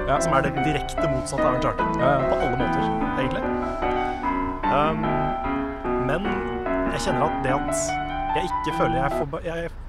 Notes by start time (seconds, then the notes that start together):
Already playing: D5
0.16 E3 C4 E5
0.57 C3 F#5
0.97 D3 E5
1.38 D#3 B3 D#5
1.79 E3 A3 B4
1.99 D#5
2.19 F#3 C4 E5
2.40 F#5
2.59 E3 B3 G5
2.80 A3
3.01 D3 B3
3.22 C4
3.42 B2 D4
3.62 E4
3.82 B2 D4 F#5
3.89 G5
3.96 F#5
4.23 F#2 B5
4.63 G2 A5
4.83 A2
5.03 B2 E4 G5
5.44 C#3
5.84 B2
6.24 A#2 F#4 F#5
6.66 F#2 E5
6.86 A#2
7.07 B2 G5
7.27 C#3
7.48 D3 F#5
7.68 E5
7.88 F#5
8.09 G5
8.29 A5
8.50 B5
8.70 E3 G5
9.11 B2 E5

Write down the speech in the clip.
Ja. som er det direkte motsatte av Uncharted. Ja. På alle måter, egentlig. Um, men jeg kjenner at det at jeg ikke føler jeg får jeg,